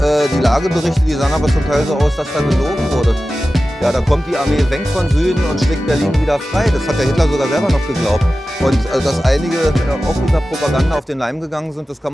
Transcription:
Already playing: G3 F#5
0.06 closed hi-hat
0.18 E4 F#4 G4 D5, open hi-hat
0.32 E2 G3 B3 D4 F#4, closed hi-hat
0.44 A2, kick, snare, closed hi-hat
0.58 E4 F#4 G4 B4, closed hi-hat
0.71 E2, open hi-hat
0.84 E2, closed hi-hat
0.96 muted clean electric guitar stroke, kick, closed hi-hat
1.09 G3 B3 D4 F#4, closed hi-hat
1.21 E4 F#4 G4 C#5, kick, open hi-hat
1.36 E1 G3 B3 D4 F#5, closed hi-hat
1.47 E4 F#4 G4 A4, kick, snare, closed hi-hat
1.62 closed hi-hat
1.73 B1, open hi-hat
1.87 G3 B3 D4 G4, closed hi-hat
2.00 D2 C#5 F#5, kick, closed hi-hat
2.25 D4 F#4 A4 C#5 D5, open hi-hat
2.38 D2 A3 E4 F#4, closed hi-hat
2.51 F#2, kick, snare, closed hi-hat
2.65 D4 F#4 A4 D5, closed hi-hat
2.77 D2, open hi-hat
2.91 D2, closed hi-hat
3.03 C#5, muted clean electric guitar stroke, kick, closed hi-hat
3.17 closed hi-hat
3.29 A3 C#4 D4 E4 F#4 A4 B4 E5, open hi-hat
3.43 D1, closed hi-hat
3.55 D4 F#4 A4 E5, kick, snare, closed hi-hat
3.69 closed hi-hat
3.82 F#2, open hi-hat
3.94 D1, closed hi-hat
4.07 G1 G4 B4 F#6, kick, closed hi-hat
4.32 D4 F#4 G4 B4, open hi-hat
4.46 G1 A3 B3 D4 F#4, closed hi-hat
4.58 B1 B4, kick, snare, closed hi-hat
4.72 D4 F#4 G4 B4, closed hi-hat
4.85 G1, open hi-hat
4.98 G1, closed hi-hat
5.10 muted clean electric guitar stroke, kick, closed hi-hat
5.24 A3 B3 D4 F#4, closed hi-hat
5.36 G3 A3 B3 D4 F#4 G4 B4, kick, open hi-hat
5.50 G2, closed hi-hat
5.62 D4 F#4 G4 B4, kick, snare, closed hi-hat
5.75 closed hi-hat
5.88 B1, open hi-hat
6.01 G2, closed hi-hat
6.14 A1 A4 D6, kick, closed hi-hat
6.39 D4 G4 A4 B4, open hi-hat
6.52 A1 G3 B3 D4 E4, closed hi-hat
6.66 D2, kick, snare, closed hi-hat
6.79 D4 G4 A4 D5, closed hi-hat
6.92 A1, open hi-hat
7.05 A1, closed hi-hat
7.17 A4, muted clean electric guitar stroke, kick, closed hi-hat
7.32 closed hi-hat
7.43 G3 B3 D4 E4 G4 A4 B4, open hi-hat
7.57 A2, closed hi-hat
7.69 D4 G4 A4 D5, kick, snare, closed hi-hat
7.83 closed hi-hat
7.94 E2 G3 E4 F#4 G4 D5 F#5, open hi-hat
8.09 E1, closed hi-hat
8.21 E2, kick, closed hi-hat
8.47 E4 F#4 G4 D5, open hi-hat
8.60 E2 G3 B3 D4 F#4, closed hi-hat
8.72 A2, kick, snare, closed hi-hat
8.85 E4 F#4 G4 D5, closed hi-hat
8.99 E2, open hi-hat
9.12 E2, closed hi-hat
9.24 muted clean electric guitar stroke, kick, closed hi-hat
9.37 G3 B3 D4 F#4, closed hi-hat
9.50 E4 F#4 G4 D5, open hi-hat
9.63 E1 G3 B3 D4 F#5, snare, closed hi-hat
9.75 B1 E4 F#4 G4 D5, kick, snare, closed hi-hat
9.90 closed hi-hat
10.02 E1, open hi-hat
10.15 B1 G3 B3 D4 G4, closed hi-hat
10.28 D2 C#3 A4 C#5, kick, closed hi-hat, cabasa
10.42 F#3
10.53 C#3 D4 F#4 A4 B4 C#5, open hi-hat, cabasa
10.66 D2 A3 E4 F#4 C#5, closed hi-hat, cabasa
10.78 F#2 C#3, kick, snare, closed hi-hat, cabasa
10.92 F#3 D4 F#4 A4 C#5, closed hi-hat

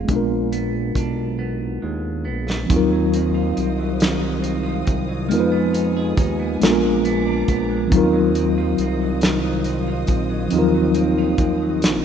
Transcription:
Already playing: A#3 F4 G#4
0.05 A#2 G#3 B3, kick, closed hi-hat
0.09 A#1 D4
0.13 F4 A#4
0.52 B3, closed hi-hat
0.95 B1 D4, kick, closed hi-hat
1.39 B3
1.82 D#2 G#3
2.25 A#1 B3
2.50 snare
2.66 F3 C4 C5, kick
2.70 D#2 D#3 F#3 D#4 F4 D#5 F5 D#6, closed hi-hat
2.76 A#4
2.92 F#3
3.14 C4, closed hi-hat
3.34 F4
3.57 C2 C4, closed hi-hat
3.79 F#3
4.00 D#3, snare, closed hi-hat
4.21 F#3
4.42 C4, closed hi-hat
4.63 F4
4.85 C2 C4, kick, closed hi-hat
5.08 F#3
5.28 F2 F3 G#3 B3 D#4 F4 G#4 G#5, closed hi-hat
5.34 A#4
5.40 B4
5.52 B3
5.73 D#4, closed hi-hat
5.97 G#4
6.17 D#2 D#4, kick, closed hi-hat
6.39 B3
6.60 A#1 A#2 G#3 B3 D4 F4 A#5 D6, snare, closed hi-hat
6.65 A4
6.71 A#4
6.82 G#3
7.05 B3, closed hi-hat
7.27 D4
7.48 A#1 B3, kick, closed hi-hat
7.69 G#3
7.87 F3 C4
7.91 D#2 D#3 F#3 D#4 F4 C5 D#5 F5 D#6, kick, closed hi-hat
7.97 A#4
8.13 F#3
8.35 C4, closed hi-hat
8.58 F4
8.78 C2 C4, closed hi-hat
9.02 F#3
9.21 D#3, snare, closed hi-hat
9.44 F#3
9.64 C4, closed hi-hat
9.88 F4
10.07 A#1 C4, kick, closed hi-hat
10.30 F#3
10.48 F3 C4, closed hi-hat
10.52 D#2 D#3 F#3 D#4 F4
10.59 A#4
10.75 F#3
10.94 C4, closed hi-hat
11.18 F4
11.38 D#2 C4, kick, closed hi-hat
11.62 F#3
11.82 A#1 D#3, snare, closed hi-hat

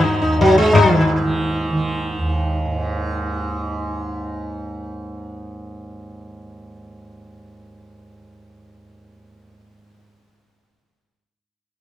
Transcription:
Already playing: D#2 G#2 D#3
0.04 D#4
0.22 D#2 D#4
0.39 F#3, tabla tin, tabla ge
0.56 G#3, tabla te
0.73 G#2 D#3, tabla na, tabla ge
1.22 D#3
1.70 D#3
2.18 D#2
2.65 G#2

